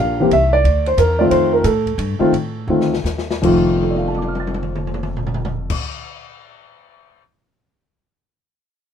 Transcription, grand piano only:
0.00 0.15 F3 medium
0.00 0.15 A#3 medium
0.00 0.15 D4 medium
0.00 0.16 G4 medium
0.00 0.32 F5 medium
0.20 0.30 E3 medium
0.20 0.31 A#3 medium
0.20 0.31 C4 medium
0.20 0.31 G4 medium
0.33 0.52 E5 medium
0.53 0.87 D5 loud
0.87 0.98 C5 medium
0.99 1.18 A#4 medium
1.19 1.62 D#3 medium
1.19 1.62 A3 medium
1.19 1.62 C4 medium
1.19 1.63 F4 medium
1.19 1.24 D5 medium
1.31 1.53 C5 medium
1.53 1.65 A#4 medium
1.65 3.01 A4 medium
2.19 2.31 D#3 medium
2.19 2.31 A3 medium
2.19 2.31 C4 medium
2.19 2.31 F4 medium
2.69 2.89 D#3 medium
2.69 2.89 A3 medium
2.69 2.90 C4 medium
2.69 2.90 F4 medium
3.42 5.75 F2 medium
3.42 5.75 D#3 medium
3.42 5.76 A3 medium
3.42 5.72 F4 medium
3.82 5.71 A4 soft
3.91 5.76 D5 soft
3.98 5.79 F5 soft
4.08 5.84 A5 soft
4.18 5.89 D6 soft
4.28 5.94 F6 soft
4.40 6.00 A6 soft

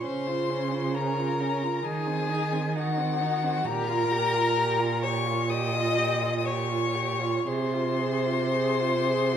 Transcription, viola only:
0.04 0.29 C#4 medium
0.27 0.51 F4 medium
0.50 0.73 C#4 medium
0.72 0.94 F4 medium
0.95 1.19 C#4 medium
1.18 1.42 F4 medium
1.40 1.65 C#4 medium
1.63 1.84 F4 medium
1.85 2.08 D#4 medium
2.07 2.31 C4 medium
2.29 2.54 D#4 medium
2.53 2.74 C4 medium
2.75 2.99 D#4 medium
2.97 3.22 C4 medium
3.21 3.45 D#4 medium
3.44 3.65 C4 medium
3.66 3.90 G4 medium
3.88 4.13 F4 medium
4.11 4.36 G4 medium
4.35 4.58 F4 medium
4.58 4.81 G4 medium
4.79 5.05 F4 medium
5.04 5.28 G4 medium
5.26 5.50 F4 medium
5.51 5.75 G4 medium
5.74 5.99 F4 medium
5.98 6.23 G4 medium
6.21 6.45 F4 medium
6.45 6.71 G4 medium
6.69 6.97 F4 medium
6.95 7.21 G4 medium
7.20 7.46 F4 medium
7.47 7.75 G#4 medium
7.73 8.01 F4 medium
8.00 8.28 G#4 medium
8.26 8.53 F4 medium
8.53 8.81 G#4 medium
8.80 9.08 F4 medium
9.07 9.34 G#4 medium
9.32 9.36 F4 medium

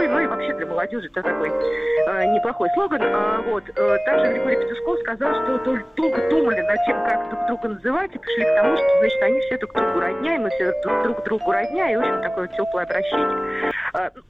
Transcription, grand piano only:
0.11 0.69 D3 soft
0.11 0.69 G3 medium
0.11 0.69 C4 medium
0.11 0.69 F4 medium
0.11 0.70 A4 medium
1.23 1.81 D#3 medium
1.23 1.82 A3 medium
1.23 1.82 D4 medium
1.23 1.82 G4 medium
1.23 1.82 C5 medium
3.00 3.48 D3 medium
3.00 3.48 G3 medium
3.00 3.48 C4 medium
3.00 3.48 F4 medium
3.00 3.48 A#4 medium
4.11 4.59 D3 medium
4.11 4.60 G3 medium
4.11 4.60 C4 medium
4.11 4.60 F4 medium
4.11 4.61 A#4 medium
5.24 5.72 C3 medium
5.24 5.72 F3 medium
5.24 5.73 A#3 medium
5.24 5.73 D#4 medium
5.24 5.73 A4 medium
6.12 6.35 F#3 medium
6.12 6.35 C4 soft
6.12 6.35 F4 medium
6.12 6.36 A#4 soft
6.12 6.36 C#5 medium
6.87 7.45 F3 medium
6.87 7.45 A#3 soft
6.87 7.45 D#4 soft
6.87 7.45 G#4 medium
6.87 7.46 C5 medium
8.62 8.74 D#3 medium
8.62 8.74 G#3 medium
8.62 8.75 C#4 medium
8.62 8.75 F#4 medium
8.62 8.75 A#4 medium
9.75 10.23 G3 medium
9.75 10.23 C4 medium
9.75 10.23 C#4 medium
9.75 10.24 F4 medium
9.75 10.24 A4 medium
10.87 10.99 E3 medium
10.87 10.99 A3 medium
10.87 10.99 D4 medium
10.87 11.00 G4 medium
10.87 11.00 B4 medium
12.00 12.12 D3 medium
12.00 12.12 G3 medium
12.00 12.12 C4 medium
12.00 12.13 F4 medium
12.00 12.13 A4 medium
13.12 13.60 D3 medium
13.12 13.60 G3 medium
13.12 13.61 C4 medium
13.12 13.61 F4 medium
13.12 13.61 A4 medium
13.62 13.71 D3 medium
13.62 13.71 G3 medium
13.62 13.71 C4 medium
13.62 13.71 F4 medium
13.62 13.71 A4 medium

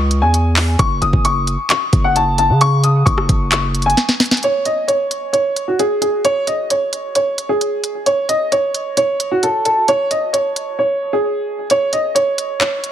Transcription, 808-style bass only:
0.00 0.24 C#2 loud
0.22 0.76 E2 loud
0.79 1.01 F#1 loud
1.02 1.13 F#1 loud
1.13 1.57 F#1 loud
1.93 2.51 F#1 loud
2.50 3.04 C#3 loud
3.06 3.28 F#1 loud
3.29 3.95 F#1 loud

